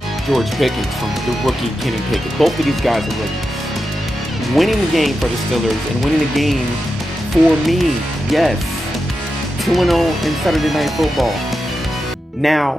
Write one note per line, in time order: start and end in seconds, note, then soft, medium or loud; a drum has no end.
0.00 0.17 G#1 medium
0.00 0.17 G#2 medium
0.00 0.18 D#3 medium
0.00 0.19 G#3 loud
0.00 0.19 G#5 loud
0.00 ride medium
0.18 0.34 C#1 loud
0.18 0.34 C#2 medium
0.18 0.33 G#2 loud
0.18 0.35 C#3 loud
0.18 0.49 E5 medium
0.18 kick loud
0.18 ride loud
0.35 0.50 C#1 medium
0.35 0.48 C#2 medium
0.35 0.48 G#2 medium
0.35 ride medium
0.50 0.82 B1 medium
0.50 0.82 B2 medium
0.50 0.83 F#3 loud
0.50 0.83 B3 medium
0.50 0.67 F#5 loud
0.50 snare loud
0.50 ride medium
0.68 0.81 F#5 medium
0.68 ride medium
0.83 1.14 C#1 medium
0.83 1.15 C#2 loud
0.83 1.14 G#2 loud
0.83 1.16 C#3 loud
0.83 0.99 F#5 medium
0.83 kick loud
0.83 ride loud
0.99 1.61 G#5 medium
0.99 ride medium
1.15 1.47 G#1 medium
1.15 1.48 G#2 loud
1.15 1.48 D#3 medium
1.15 1.48 G#3 loud
1.15 snare loud
1.15 ride loud
1.32 ride medium
1.48 1.64 C#1 loud
1.48 1.63 C#2 medium
1.48 1.63 G#2 loud
1.48 1.65 C#3 loud
1.48 kick loud
1.48 ride loud
1.64 1.80 C#1 medium
1.64 1.78 C#2 medium
1.64 1.78 G#2 medium
1.64 ride medium
1.80 2.12 B1 medium
1.80 2.12 B2 loud
1.80 2.13 F#3 medium
1.80 2.13 B3 loud
1.80 snare loud
1.80 ride medium
1.98 ride medium
2.13 2.44 C#1 medium
2.13 2.45 C#2 medium
2.13 2.45 G#2 loud
2.13 2.46 C#3 loud
2.13 2.46 C#5 medium
2.13 kick loud
2.13 ride loud
2.30 ride medium
2.46 2.76 G#1 loud
2.46 2.77 G#2 loud
2.46 2.78 D#3 medium
2.46 2.78 G#3 loud
2.46 2.62 D#5 loud
2.46 snare loud
2.46 ride medium
2.62 4.37 C#5 medium
2.62 ride medium
2.78 2.94 C#1 loud
2.78 2.92 C#2 medium
2.78 2.93 G#2 loud
2.78 2.94 C#3 loud
2.78 kick loud
2.78 ride loud
2.93 3.11 C#1 medium
2.93 3.10 C#2 medium
2.93 3.10 G#2 medium
2.93 ride medium
3.10 3.42 F#1 loud
3.10 3.42 F#2 medium
3.10 3.42 C#3 loud
3.10 3.43 F#3 loud
3.10 snare loud
3.10 ride medium
3.27 ride medium
3.43 3.74 C#1 medium
3.43 3.74 C#2 medium
3.43 3.73 G#2 medium
3.43 3.75 C#3 loud
3.43 kick loud
3.43 ride loud
3.60 ride medium
3.75 4.07 G#1 medium
3.75 4.07 G#2 medium
3.75 4.07 D#3 medium
3.75 4.08 G#3 loud
3.75 snare loud
3.75 ride loud
3.92 ride medium
4.07 4.24 C#1 loud
4.07 4.23 C#2 loud
4.07 4.24 G#2 loud
4.07 4.24 C#3 loud
4.07 kick loud
4.07 ride loud
4.24 4.40 C#1 medium
4.24 4.38 C#2 medium
4.24 4.38 G#2 medium
4.24 ride medium
4.40 4.71 F#1 medium
4.40 4.72 F#2 medium
4.40 4.72 C#3 loud
4.40 4.73 F#3 loud
4.40 snare medium
4.58 snare loud
4.72 4.88 C#1 loud
4.72 4.88 C#2 medium
4.72 4.88 G#2 medium
4.72 4.89 C#3 loud
4.72 kick loud
4.72 crash loud
4.72 crash medium
4.88 5.05 B1 medium
4.88 5.05 B2 medium
4.88 5.05 F#3 loud
4.88 5.05 B3 loud
4.88 crash medium
5.05 5.21 C#1 medium
5.05 5.19 C#2 medium
5.05 5.19 G#2 medium
5.05 snare loud
5.05 crash medium
5.21 5.52 G#1 loud
5.21 5.53 G#2 loud
5.21 5.54 D#3 loud
5.21 5.54 G#3 loud
5.21 kick loud
5.21 crash loud
5.38 crash medium
5.54 5.69 C#1 medium
5.54 5.67 C#2 medium
5.54 5.67 G#2 medium
5.54 snare soft
5.54 crash medium
5.70 5.86 F#1 loud
5.70 5.86 F#2 medium
5.70 5.87 C#3 loud
5.70 5.87 F#3 loud
5.70 snare loud
5.70 crash medium
5.86 6.02 C#1 medium
5.86 5.99 C#2 medium
5.86 6.00 G#2 medium
5.86 crash medium
6.02 6.18 C#1 loud
6.02 6.18 C#2 medium
6.02 6.18 G#2 loud
6.02 6.19 C#3 loud
6.02 kick loud
6.02 crash medium
6.19 6.34 B1 medium
6.19 6.35 B2 loud
6.19 6.35 F#3 loud
6.19 6.35 B3 loud
6.19 crash medium
6.35 6.50 C#1 medium
6.35 6.48 C#2 medium
6.35 6.48 G#2 medium
6.35 snare loud
6.35 crash medium
6.51 6.82 G#1 loud
6.51 6.83 G#2 loud
6.51 6.83 D#3 loud
6.51 6.83 G#3 loud
6.51 kick loud
6.51 crash loud
6.68 crash loud
6.84 6.99 C#1 medium
6.84 6.97 C#2 medium
6.84 6.97 G#2 medium
6.84 snare soft
6.84 crash medium
6.99 7.15 F#1 loud
6.99 7.16 F#2 loud
6.99 7.16 C#3 loud
6.99 7.17 F#3 loud
6.99 snare loud
6.99 crash medium
7.16 7.31 C#1 medium
7.16 7.30 C#2 medium
7.16 7.30 G#2 medium
7.16 snare soft
7.16 crash medium
7.32 7.47 F#1 loud
7.32 7.48 F#2 medium
7.32 7.48 C#3 loud
7.32 7.49 F#3 loud
7.32 kick loud
7.32 crash medium
7.48 7.63 E1 loud
7.48 7.64 E2 loud
7.48 7.65 B2 loud
7.48 7.65 E3 loud
7.48 crash medium
7.64 7.79 F#1 medium
7.64 7.78 F#2 medium
7.64 7.78 C#3 medium
7.64 snare loud
7.64 crash medium
7.80 8.11 C#2 loud
7.80 8.12 C#3 loud
7.80 8.13 G#3 loud
7.80 8.13 C#4 loud
7.80 kick loud
7.80 crash loud
7.97 crash medium
8.13 8.28 F#1 medium
8.13 8.26 F#2 medium
8.13 8.26 C#3 medium
8.13 snare soft
8.13 crash medium
8.29 8.44 B1 loud
8.29 8.45 B2 loud
8.29 8.45 F#3 loud
8.29 8.45 B3 loud
8.29 snare loud
8.29 crash medium
8.44 8.60 F#1 medium
8.44 8.59 F#2 medium
8.44 8.59 C#3 medium
8.44 crash medium
8.61 8.75 F#1 loud
8.61 8.77 F#2 loud
8.61 8.78 C#3 loud
8.61 8.77 F#3 loud
8.61 kick loud
8.61 crash medium
8.76 8.92 E1 loud
8.76 8.93 E2 loud
8.76 8.94 B2 loud
8.76 8.94 E3 loud
8.76 crash medium
8.93 9.08 F#1 medium
8.93 9.06 F#2 medium
8.93 9.07 C#3 medium
8.93 snare loud
8.93 crash medium
9.09 9.40 C#2 loud
9.09 9.41 C#3 loud
9.09 9.41 G#3 loud
9.09 9.42 C#4 loud
9.09 kick loud
9.09 crash loud
9.27 crash loud
9.42 9.58 F#1 medium
9.42 9.55 F#2 medium
9.42 9.55 C#3 medium
9.42 snare soft
9.42 crash medium
9.58 9.88 C2 loud
9.58 9.90 C3 loud
9.58 9.91 G3 loud
9.58 9.91 C4 loud
9.58 snare medium
9.74 9.91 B4 medium
9.74 9.91 D5 medium
9.74 floor tom loud
9.90 10.05 C#1 medium
9.90 10.07 C#2 medium
9.90 10.06 G#2 loud
9.90 10.06 C#3 loud
9.90 10.06 G#4 medium
9.90 10.09 C#5 medium
9.90 kick loud
9.90 open hi-hat medium
10.07 10.21 C#1 medium
10.07 10.22 C#2 medium
10.07 10.23 G#2 medium
10.07 10.23 C#3 loud
10.07 10.40 C#5 medium
10.07 10.40 E5 loud
10.22 10.37 C#1 medium
10.22 10.39 C#2 medium
10.22 10.39 G#2 loud
10.22 10.38 C#3 loud
10.22 snare loud
10.22 open hi-hat medium
10.39 10.54 C#1 loud
10.39 10.55 C#2 medium
10.39 10.55 G#2 medium
10.39 10.55 C#3 loud
10.39 10.56 D5 medium
10.39 10.57 F#5 medium
10.55 10.70 C#1 loud
10.55 10.71 C#2 loud
10.55 10.70 G#2 loud
10.55 10.70 C#3 loud
10.55 10.71 E5 medium
10.55 10.72 G#5 loud
10.55 kick loud
10.55 open hi-hat medium
10.71 10.86 C#1 medium
10.71 10.87 C#2 medium
10.71 10.88 G#2 medium
10.71 10.88 C#3 loud
10.71 11.02 E5 medium
10.71 11.04 G#5 medium
10.80 snare soft
10.87 11.02 C#1 medium
10.87 11.05 C#2 medium
10.87 11.04 G#2 medium
10.87 11.04 C#3 medium
10.87 snare loud
10.87 open hi-hat medium
11.04 11.18 C#1 medium
11.04 11.20 C#2 medium
11.04 11.20 G#2 medium
11.04 11.19 C#3 loud
11.04 11.34 D5 medium
11.04 11.37 F#5 loud
11.04 kick loud
11.20 11.34 B1 loud
11.20 11.37 B2 loud
11.20 11.36 F#3 loud
11.20 11.37 B3 loud
11.20 kick loud
11.20 open hi-hat medium
11.36 11.50 B1 medium
11.36 11.53 B2 medium
11.36 11.53 F#3 medium
11.36 11.55 B3 loud
11.36 11.66 B4 medium
11.36 11.68 E5 medium
11.51 11.66 B1 loud
11.51 11.69 B2 medium
11.51 11.68 F#3 medium
11.51 11.69 B3 medium
11.51 snare loud
11.51 open hi-hat medium
11.68 11.82 B1 loud
11.68 11.85 B2 medium
11.68 11.86 F#3 medium
11.68 11.86 B3 loud
11.68 11.85 B4 medium
11.68 11.85 D5 medium
11.84 11.99 B1 loud
11.84 12.02 B2 loud
11.84 12.02 F#3 loud
11.84 12.01 B3 loud
11.84 12.14 F#4 medium
11.84 12.14 B4 medium
11.84 kick loud
11.84 open hi-hat medium
12.01 12.14 B1 loud
12.01 12.14 B2 medium
12.01 12.14 F#3 loud
12.01 12.14 B3 loud